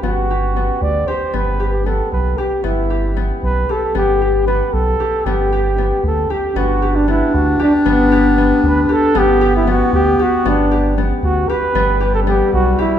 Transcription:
<<
  \new Staff \with { instrumentName = "Flugelhorn" } { \time 5/8 \key g \major \tempo 4 = 115 fis'4. d''8 c''8 | b'8. g'16 a'8 b'8 g'8 | e'4 r8 b'8 a'8 | g'4 b'8 a'4 |
g'4. a'8 g'8 | fis'8. d'16 e'8 fis'8 d'8 | b4. b'16. b'32 a'8 | g'8. e'16 fis'8 g'8 fis'8 |
d'4 r8 fis'8 b'8~ | b'8. a'16 g'8 fis'8 e'8 | }
  \new Staff \with { instrumentName = "Harp" } { \time 5/8 \key g \major b8 g'8 b4 g'8 | b8 g'8 b4 g'8 | b8 g'8 b4 g'8 | b8 g'8 b4 g'8 |
b8 g'8 b4 g'8 | b8 g'8 b4 g'8 | b8 g'8 b4 g'8 | b8 g'8 b4 g'8 |
b8 g'8 b4 g'8 | b8 g'8 b4 g'8 | }
  \new Staff \with { instrumentName = "Clarinet" } { \time 5/8 \key g \major r2 r8 | r2 r8 | r2 r8 | r2 r8 |
r2 r8 | d'2~ d'8~ | d'2~ d'8 | b2~ b8~ |
b2 r8 | g2~ g8 | }
  \new Staff \with { instrumentName = "Sub bass" } { \clef bass \time 5/8 \key g \major g,,4. d,8 r8 | g,,4. b,,8 r8 | g,,4. b,,8 r8 | g,,4. b,,8 r8 |
g,,4. d,8 r8 | g,,4. d,8 r8 | g,,4. d,8 r8 | g,,4. d,8 r8 |
g,,4. d,8 r8 | g,,4. b,,8 r8 | }
>>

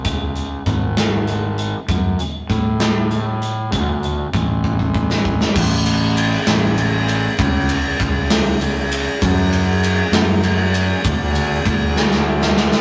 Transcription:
<<
  \new Staff \with { instrumentName = "Fingered electric bass" } { \clef bass \time 6/8 \key d \dorian \tempo 4. = 66 cis,4 gis,,2 | fis,8 r8 a,2 | d,4 a,,2 | a,,4. a,,4. |
cis,4 cis,2 | fis,4. fis,4. | d,4 d,2 | }
  \new DrumStaff \with { instrumentName = "Drums" } \drummode { \time 6/8 <hh bd>8 hh8 <hh bd>8 <hh sn>8 hh8 hh8 | <hh bd>8 hh8 <hh bd>8 <hh sn>8 hh8 hh8 | <hh bd>8 hh8 <hh bd>8 bd16 bd16 bd16 sn16 bd16 sn16 | <cymc bd>8 cymr8 cymr8 <cymr sn>8 cymr8 cymr8 |
<bd cymr>8 cymr8 <bd cymr>8 <cymr sn>8 cymr8 cymr8 | <bd cymr>8 cymr8 cymr8 <cymr sn>8 cymr8 cymr8 | <bd cymr>8 cymr8 <bd cymr>8 sn16 sn8 sn16 sn16 sn16 | }
>>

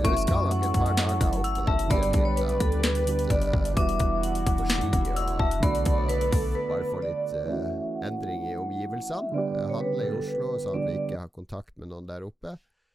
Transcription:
<<
  \new Staff \with { instrumentName = "Synth bell" } { \time 4/4 \key fis \phrygian \tempo 4 = 129 cis'''2. e'''8 a''8 | b''1 | d'''2. e'''8 a''8 | b''2. r4 |
r1 | r1 | }
  \new Staff \with { instrumentName = "Vibraphone" } { \time 4/4 \key fis \phrygian e''4 fis''8 fis''2 e''8 | d''8. cis''16 b'8 a'8 b'4 d''4 | e''4 fis''8 fis''2 e''8 | d''8. cis''16 b'8 a'8 b'4 d''4 |
e''4 fis''8 fis''2 e''8 | d''8. cis''16 b'8 a'8 b'4 d''4 | }
  \new Staff \with { instrumentName = "Analog synth pad" } { \time 4/4 \key fis \phrygian <fis cis' e' a'>1 | <g d' b' d''>1 | <e e' fis'>1 | <b a' d''>1 |
r1 | r1 | }
  \new Staff \with { instrumentName = "Grand piano" } { \time 4/4 \key fis \phrygian <e a cis' fis'>1 | <d g b g'>2~ <d g b g'>8 <d g b g'>4. | <e g b fis'>1 | <d a b fis'>1 |
<e a cis' fis'>1 | <d g b g'>2. <d g b g'>4 | }
  \new Staff \with { instrumentName = "808-style bass" } { \clef bass \time 4/4 \key fis \phrygian fis,,8 fis,4 fis,4 fis,,8 g,,8 fis,,8 | g,,8 b,,4 d,4. g,,8 g,,8 | e,,8 e,,4 e,,8. g,16 e,,4 e,,8 | b,,8 b,,4 b,,8 r2 |
r1 | r1 | }
  \new DrumStaff \with { instrumentName = "Drums" } \drummode { \time 4/4 <hh bd>16 hh16 <hh bd>8 hh16 hh16 <hh bd>16 hh16 <hh sn>16 hh16 <hh bd>16 hh16 hh16 hh16 bd16 hh16 | <hh bd>16 hh16 <hh bd>8 hh16 hh16 <hh hho bd>16 hh16 <hh sn>16 hh16 hh16 hh16 <hh bd>16 hh16 bd16 hh16 | <hh bd>16 hh16 <hh bd>8 hh16 hh16 <hh bd>16 hh16 <hh sn>16 hh16 <hh bd>16 hh16 hh16 hh16 bd16 hh16 | <hh bd>16 hh16 <hh bd>8 hh16 hh16 <hho bd>8 r4 r4 |
r4 r4 r4 r4 | r4 r4 r4 r4 | }
>>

